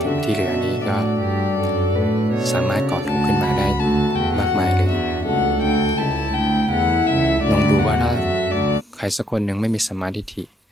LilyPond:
<<
  \new Staff \with { instrumentName = "Violin" } { \time 4/4 \key d \major \tempo 4 = 82 e''4 d''2 r4 | a''8 b''8 a''8 g''16 fis''8. e''8 fis''8 g''8 | a''8 g''8 fis''8 e''8 d''8 fis''8 e''8 d''8 | }
  \new Staff \with { instrumentName = "Violin" } { \time 4/4 \key d \major fis'4 fis'8 g'8 a'8 b'8 cis''8. d''16 | fis'4 fis'2 a'4 | e'4 e'4 fis'2 | }
  \new Staff \with { instrumentName = "Pipe organ" } { \time 4/4 \key d \major <d' fis' a'>1 | r4 <a fis' a'>4 d'4 <a fis' a'>4 | r4 <e' a'>4 r4 <fis' a'>4 | }
  \new Staff \with { instrumentName = "Pipe organ" } { \clef bass \time 4/4 \key d \major d8 b,8 a,8 g,8 fis,8 a,8 b,8 cis8 | d,8 cis,8 d,8 e,8 fis,8 e,8 cis,8 d,8 | cis,8 d,8 e,8 cis,8 d,8 e,8 fis,8 d,8 | }
  \new Staff \with { instrumentName = "Cello" } { \clef bass \time 4/4 \key d \major d8 b,8 a,8 g,8 fis,8 a,8 b,8 cis8 | d,8 cis,8 d,8 e,8 fis,8 e,8 cis,8 d,8 | cis,8 d,8 e,8 cis,8 d,8 e,8 fis,8 d,8 | }
>>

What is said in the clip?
ที่เหลือนี้ก็สามารถก่อทุกข์ขึ้นมาได้มากมายเลยลองดูว่าถ้าใครสักคนหนึ่งไม่มีสัมมาธิ